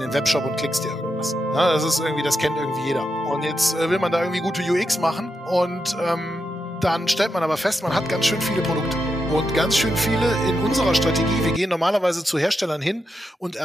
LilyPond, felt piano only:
\new Staff \with { instrumentName = "Felt piano" } { \time 4/4 \key a \phrygian \tempo 4 = 63 a,4 <a a' c''>4 e4 <a a' c''>4 | a,4 <a g' c''>4 g4 <a g' c''>4 | c16 a'16 c''16 a'16 c''16 a'16 a'16 a'16 e16 a'16 c''16 a'16 c''16 a'16 a16 a'16 | }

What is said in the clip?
den Webshop und klickst dir irgendwas. Ja, das ist irgendwie, das kennt irgendwie jeder. Und jetzt äh, will man da irgendwie gute UX machen und ähm, dann stellt man aber fest, man hat ganz schön viele Produkte. Und ganz schön viele in unserer Strategie, wir gehen normalerweise zu Herstellern hin und äh,